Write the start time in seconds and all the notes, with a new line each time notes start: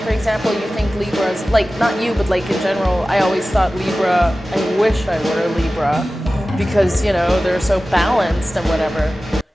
0.10 kick, snare
0.33 snare
0.38 snare
0.44 snare, hi-hat pedal
0.66 snare
0.79 kick, snare
1.01 snare
1.13 snare, hi-hat pedal
1.36 snare
1.48 kick, snare
1.70 snare
1.82 snare, hi-hat pedal
2.05 snare
2.17 kick, snare
2.39 snare
2.51 snare, hi-hat pedal
2.73 snare
2.85 kick, snare
3.07 snare
3.20 snare, hi-hat pedal
3.42 snare
3.54 kick, snare
3.76 snare
3.82 snare
3.88 snare, hi-hat pedal
4.10 snare
4.22 kick, snare
4.44 snare
4.56 snare, hi-hat pedal
4.78 snare
4.90 kick, snare
5.12 snare
5.18 snare
5.24 snare, hi-hat pedal
5.46 snare
5.58 kick, snare
5.93 hi-hat pedal, high tom
6.26 kick, mid tom
6.48 mid tom
6.60 floor tom, hi-hat pedal
6.82 floor tom
6.95 kick, snare
7.17 snare
7.29 kick, snare, hi-hat pedal
7.51 snare
7.63 kick, snare
7.85 snare
7.97 kick, snare, hi-hat pedal
8.19 snare
8.31 kick, snare
8.53 snare
8.65 kick, snare, hi-hat pedal
8.87 snare
8.99 kick, snare
9.21 snare
9.33 kick, snare, hi-hat pedal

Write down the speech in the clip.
for example, you think Libras, like, not you, but like in general, I always thought Libra, I wish I were a Libra mm-hmm. because, you know, they're so balanced and whatever.